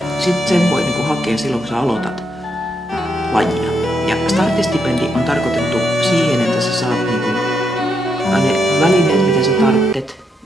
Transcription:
0.00 2.95 D2 medium
0.00 1.72 E4 medium
0.00 1.93 D5 loud
0.46 1.00 A2 soft
0.94 2.95 D3 soft
1.43 3.28 D5 medium
1.68 3.41 E5 soft
1.94 2.95 F#3 soft
1.94 3.55 F#5 soft
2.43 3.88 A5 soft
2.89 5.64 E2 medium
2.89 5.58 E2 medium
2.89 8.20 B2 medium
2.89 5.58 G3 medium
2.89 5.65 E4 medium
2.89 2.99 G4 medium
2.97 3.07 F#4 medium
3.05 3.39 G4 medium
3.37 5.58 B2 soft
3.37 3.85 A4 medium
3.82 4.70 E3 soft
3.82 4.30 B4 medium
4.27 5.64 G3 soft
4.27 4.74 E5 medium
4.71 5.64 E3 soft
4.71 5.15 D5 medium
5.15 6.47 B3 medium
5.15 5.60 E5 medium
5.58 8.27 B2 medium
5.58 8.21 F#3 medium
5.58 6.47 D5 loud
5.63 8.22 D4 medium
5.63 8.25 F#4 loud
6.05 8.27 F#3 soft
6.45 7.34 B3 medium
6.45 6.92 C#5 medium
6.90 7.78 D4 soft
6.90 7.05 B4 medium
7.03 7.20 B4 medium
7.03 7.07 C#5 medium
7.19 7.22 A4 medium
7.19 7.34 B4 medium
7.34 9.93 B3 medium
7.34 7.78 B4 medium
7.76 9.93 D4 medium
7.76 7.91 F#4 medium
7.90 8.06 F#4 medium
7.90 7.92 G4 soft
8.05 8.08 E4 medium
8.05 8.21 F#4 medium
8.20 9.93 G4 loud
8.20 9.11 D5 loud
8.24 9.93 G2 medium
8.24 9.93 D3 medium
8.24 9.93 A3 medium
8.68 9.93 D3 soft
9.10 9.93 G3 medium
9.10 9.58 B4 medium
9.57 9.93 A3 medium
9.57 9.93 A4 medium

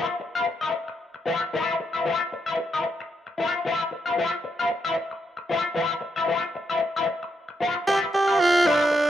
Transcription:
0.00 0.15 F4 medium
0.08 muted clean electric guitar stroke soft
0.20 muted clean electric guitar stroke soft
0.35 0.46 F4 soft
0.35 0.47 B4 medium
0.35 0.47 F5 medium
0.48 muted clean electric guitar stroke soft
0.61 0.72 F4 soft
0.61 0.73 B4 medium
0.61 0.74 E5 medium
0.74 muted clean electric guitar stroke soft
0.88 muted clean electric guitar stroke soft
1.14 muted clean electric guitar stroke soft
1.26 1.43 F4 medium
1.26 1.43 B4 medium
1.26 1.41 E5 medium
1.42 muted clean electric guitar stroke soft
1.53 1.74 F4 medium
1.53 1.75 B4 medium
1.53 1.75 E5 medium
1.80 muted clean electric guitar stroke soft
1.93 2.04 F4 soft
1.93 2.04 B4 soft
1.93 2.05 E5 soft
2.05 2.23 F4 medium
2.05 2.21 B4 medium
2.05 2.19 E5 medium
2.21 muted clean electric guitar stroke soft
2.32 muted clean electric guitar stroke soft
2.46 2.57 F4 soft
2.46 2.59 B4 medium
2.46 2.58 E5 medium
2.59 muted clean electric guitar stroke soft
2.73 2.84 F4 soft
2.73 2.85 B4 medium
2.73 2.86 E5 medium
2.85 muted clean electric guitar stroke soft
3.00 muted clean electric guitar stroke soft
3.27 muted clean electric guitar stroke soft
3.38 3.59 F4 medium
3.38 3.54 B4 medium
3.38 3.53 F5 medium
3.53 muted clean electric guitar stroke soft
3.65 3.82 F4 medium
3.65 3.82 B4 medium
3.65 3.83 E5 medium
3.91 muted clean electric guitar stroke soft
4.06 4.17 F4 soft
4.06 4.17 B4 medium
4.06 4.17 F5 medium
4.18 4.35 F4 medium
4.18 4.32 B4 medium
4.18 4.31 E5 medium
4.32 muted clean electric guitar stroke soft
4.44 muted clean electric guitar stroke soft
4.59 4.69 F4 medium
4.59 4.70 B4 medium
4.59 4.70 F5 medium
4.71 muted clean electric guitar stroke soft
4.85 4.95 F4 medium
4.85 4.96 B4 medium
4.85 4.97 E5 medium
4.97 muted clean electric guitar stroke soft
5.11 muted clean electric guitar stroke soft
5.37 muted clean electric guitar stroke soft
5.49 5.66 F4 medium
5.49 5.64 B4 medium
5.49 5.62 E5 medium
5.63 muted clean electric guitar stroke soft
5.74 5.92 F4 medium
5.74 5.93 B4 medium
5.74 5.93 E5 medium
6.01 muted clean electric guitar stroke soft
6.16 6.26 F4 soft
6.16 6.27 B4 soft
6.16 6.27 E5 medium
6.28 6.45 F4 medium
6.28 6.43 B4 medium
6.28 6.42 E5 medium
6.43 muted clean electric guitar stroke soft
6.55 muted clean electric guitar stroke soft
6.70 6.81 F4 medium
6.70 6.81 B4 medium
6.70 6.80 E5 medium
6.82 muted clean electric guitar stroke soft
6.96 7.07 F4 medium
6.96 7.08 B4 medium
6.96 7.09 E5 medium
7.08 muted clean electric guitar stroke soft
7.23 muted clean electric guitar stroke soft
7.49 muted clean electric guitar stroke soft
7.60 7.77 F4 medium
7.60 7.76 B4 medium
7.60 7.76 F5 medium
7.76 muted clean electric guitar stroke soft
7.87 8.04 F4 medium
7.87 7.99 G4 medium
7.87 8.04 B4 medium
7.87 8.05 E5 medium
8.14 8.41 G4 medium
8.14 muted clean electric guitar stroke soft
8.28 8.39 F4 soft
8.28 8.39 B4 medium
8.28 8.38 F5 medium
8.40 8.68 F4 loud
8.65 9.09 D4 loud
8.65 8.82 F4 medium
8.65 8.82 B4 loud
8.65 8.83 E5 medium
8.91 muted clean electric guitar stroke soft
9.06 muted clean electric guitar stroke soft

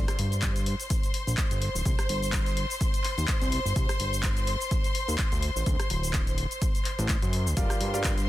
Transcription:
0.00 7.56 C5 medium
0.00 7.56 C6 medium
0.08 cross-stick medium
0.08 closed hi-hat medium
0.08 shaker soft
0.19 0.75 G2 medium
0.19 open hi-hat loud
0.32 closed hi-hat soft
0.32 shaker medium
0.42 kick loud
0.42 clap loud
0.42 closed hi-hat medium
0.42 shaker medium
0.56 closed hi-hat medium
0.56 shaker soft
0.66 open hi-hat loud
0.80 closed hi-hat soft
0.80 shaker medium
0.90 kick loud
0.90 closed hi-hat medium
0.90 shaker medium
1.03 closed hi-hat medium
1.03 shaker soft
1.14 open hi-hat loud
1.27 1.36 A#1 medium
1.27 closed hi-hat soft
1.27 shaker medium
1.37 kick loud
1.37 clap loud
1.37 closed hi-hat medium
1.37 shaker medium
1.51 1.69 G1 medium
1.51 closed hi-hat medium
1.51 shaker soft
1.62 open hi-hat loud
1.75 1.83 D1 medium
1.75 shaker medium
1.85 1.96 C2 loud
1.85 kick loud
1.85 closed hi-hat medium
1.85 shaker medium
1.99 cross-stick medium
1.99 closed hi-hat medium
1.99 shaker soft
2.09 2.66 G1 medium
2.09 open hi-hat loud
2.23 closed hi-hat soft
2.23 shaker medium
2.33 kick loud
2.33 clap loud
2.33 closed hi-hat medium
2.33 shaker medium
2.46 closed hi-hat medium
2.46 shaker soft
2.57 open hi-hat loud
2.70 closed hi-hat soft
2.70 shaker medium
2.81 kick loud
2.81 closed hi-hat medium
2.81 shaker medium
2.94 closed hi-hat medium
2.94 shaker soft
3.04 clap soft
3.04 open hi-hat loud
3.18 3.26 D#2 medium
3.18 closed hi-hat soft
3.18 shaker medium
3.28 kick loud
3.28 clap loud
3.28 closed hi-hat medium
3.28 shaker medium
3.41 3.60 C2 medium
3.41 closed hi-hat medium
3.41 shaker soft
3.52 open hi-hat loud
3.65 3.74 G1 medium
3.65 shaker medium
3.76 3.86 C2 loud
3.76 kick loud
3.76 closed hi-hat medium
3.76 shaker soft
3.89 cross-stick medium
3.89 closed hi-hat soft
3.89 shaker soft
4.00 4.56 G1 medium
4.00 open hi-hat loud
4.13 closed hi-hat soft
4.13 shaker medium
4.23 kick loud
4.23 clap loud
4.23 closed hi-hat medium
4.23 shaker medium
4.37 closed hi-hat medium
4.37 shaker soft
4.47 open hi-hat loud
4.61 closed hi-hat soft
4.61 shaker medium
4.71 kick loud
4.71 closed hi-hat medium
4.71 shaker medium
4.84 closed hi-hat soft
4.84 shaker soft
4.95 open hi-hat loud
5.08 5.17 D#2 medium
5.08 closed hi-hat soft
5.08 shaker medium
5.18 kick loud
5.18 clap loud
5.18 closed hi-hat medium
5.18 shaker medium
5.32 5.50 D2 medium
5.32 closed hi-hat soft
5.32 shaker soft
5.43 open hi-hat loud
5.56 5.64 A1 medium
5.56 shaker medium
5.66 5.77 D2 loud
5.66 kick loud
5.66 closed hi-hat medium
5.66 shaker medium
5.80 cross-stick medium
5.80 closed hi-hat soft
5.80 shaker soft
5.90 6.47 D1 medium
5.90 open hi-hat loud
6.03 closed hi-hat soft
6.03 shaker medium
6.13 kick loud
6.13 clap loud
6.13 closed hi-hat medium
6.13 shaker medium
6.27 closed hi-hat medium
6.27 shaker soft
6.38 open hi-hat loud
6.51 closed hi-hat soft
6.51 shaker medium
6.62 kick loud
6.62 closed hi-hat medium
6.62 shaker medium
6.75 closed hi-hat soft
6.75 shaker soft
6.85 clap soft
6.85 open hi-hat loud
6.99 7.17 A1 loud
6.99 closed hi-hat soft
6.99 shaker medium
7.09 kick loud
7.09 clap loud
7.09 closed hi-hat medium
7.09 shaker medium
7.22 7.48 F#2 medium
7.22 closed hi-hat medium
7.22 shaker soft
7.33 open hi-hat loud
7.46 7.55 D2 loud
7.46 shaker medium
7.57 7.67 G1 loud
7.57 7.91 G3 medium
7.57 7.91 F4 medium
7.57 7.91 G4 medium
7.57 7.91 A#4 medium
7.57 8.29 C5 medium
7.57 7.91 D5 medium
7.57 7.91 F5 medium
7.57 8.29 C6 medium
7.57 kick loud
7.57 closed hi-hat medium
7.57 shaker medium
7.70 cross-stick medium
7.70 closed hi-hat soft
7.70 shaker soft
7.81 8.29 G2 medium
7.81 open hi-hat loud
7.94 8.10 G3 medium
7.94 8.10 F4 medium
7.94 8.10 G4 medium
7.94 8.10 A#4 medium
7.94 8.10 D5 medium
7.94 8.10 F5 medium
7.94 closed hi-hat soft
7.94 shaker medium
8.04 kick loud
8.04 clap loud
8.04 closed hi-hat medium
8.04 shaker medium
8.18 closed hi-hat medium
8.18 shaker soft

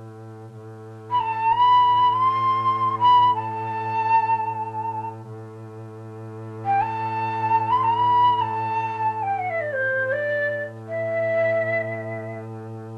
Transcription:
0.00 0.54 A2 medium
0.55 5.28 A2 medium
1.10 1.21 B5 medium
1.20 1.53 A5 medium
1.51 2.13 B5 medium
2.12 2.98 C6 medium
2.99 3.31 B5 medium
3.35 5.07 A5 medium
5.29 9.96 A2 medium
6.66 6.83 G5 medium
6.81 7.72 A5 medium
7.71 7.78 B5 medium
7.77 7.84 C6 medium
7.83 7.95 A#5 medium
7.95 8.42 B5 medium
8.41 9.24 A5 medium
9.22 9.40 G5 medium
9.39 9.51 F#5 medium
9.50 9.62 E5 medium
9.61 9.74 D5 medium
9.73 10.14 C5 medium
9.97 12.98 A2 medium
10.12 10.64 D5 medium
10.88 12.36 E5 medium

